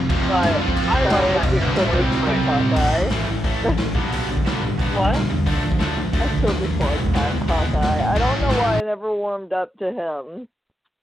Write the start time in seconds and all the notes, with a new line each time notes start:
0.09 F1 F2 C3 F3, kick, crash
0.43 G1 G2 D3 G3, snare, crash
0.60 F2 F3 C4 F4
0.68 kick
0.76 kick, crash
0.93 C2 C3 G3 C4, kick
1.10 G1 G2 D3 G3, snare, crash
1.27 F1 F2 C3 F3
1.43 F1 F2 C3, kick, crash
1.61 G1 G2 D3 G3
1.76 A1 A2 E3 A3, snare, crash
1.93 C2 C3 G3 C4, kick
2.11 snare
2.27 C2 C3 G3 C4, high tom
2.43 mid tom
2.60 floor tom
2.76 A1 A2 E3 A3, kick, crash
2.94 A1 A2 E3
3.02 kick
3.10 A1 A2 E3 A3, snare, open hi-hat
3.27 A1 A2 E3
3.44 A1 A2 E3 A3, kick, open hi-hat
3.61 A1 A2 E3
3.69 kick
3.77 A#1 A2 E3, snare, open hi-hat
3.95 B1 G2 B2 D3 G3 B3, kick
4.12 B1 G2 B2 D3 G3 B3, open hi-hat
4.29 B1 G2 B2 D3 G3
4.37 kick
4.45 B1 G2 B2 D3 G3 B3, snare, open hi-hat
4.62 A1 G2 B2 D3 G3
4.78 B1 G2 B2 D3 G3 B3, kick, open hi-hat
4.96 A1 G2 B2 D3 G3
5.05 kick
5.13 B1 G2 B2 D3 G3, snare, open hi-hat
5.29 E2 G2 B2 D3 G3
5.46 D2 D3 F3 A3 D4, kick, open hi-hat
5.63 D2 D3 F3 A3
5.72 kick
5.79 D2 D3 F3 A3 D4, snare, open hi-hat
5.97 D2 D3 F3 A3
6.13 D2 D3 F3 A3 D4, kick, open hi-hat
6.30 D2 D3 F3 A3
6.39 kick
6.47 D2 D3 F3 A3, snare, open hi-hat
6.64 D#2 D3 F3 A3
6.81 E1 E2 B2 E3 G#3 B3, kick, open hi-hat
6.97 E1 E2 B2 E3 G#3
7.06 kick
7.14 E1 E2 B2 E3 G#3 B3, snare, open hi-hat
7.31 D2 E2 B2 E3 G#3
7.48 E1 E2 B2 E3 G#3 B3, kick, open hi-hat
7.65 D2 E2 B2 E3 G#3
7.74 kick
7.81 E1 E2 B2 E3 G#3, snare, open hi-hat
7.97 A1 E2 B2 E3 G#3
8.15 A1 A2 E3 A3, kick, crash
8.31 A1 A2 E3 A3
8.41 kick
8.48 A1 A2 E3 A3, snare, open hi-hat
8.66 A1 A2 E3 A3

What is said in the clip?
But I Sorry, love I that still airport dislike fight scene. Hawkeye. What? I still dislike Haw- Hawkeye. I don't know why I never warmed up to him.